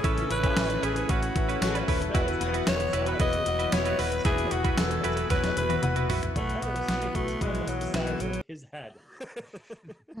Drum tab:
HH |xxxxxxxxxxxxxxox|xxxxxxxxxxxxxxox|xxxxxxxxxxxxxxox|xxxxxxxxxxxxxxxx|
TB |----x-------x---|----x-------x---|----x-----------|----------------|
SD |----o-------o---|----o-------o---|----o---oo------|----o-------o---|
T1 |----------------|----------------|-----------o----|----------------|
T2 |----------------|----------------|------------o---|----------------|
FT |----------------|----------------|--------------oo|----------------|
BD |o--o----o-o---o-|o-------o-------|o--o----o-------|o-----o-o-------|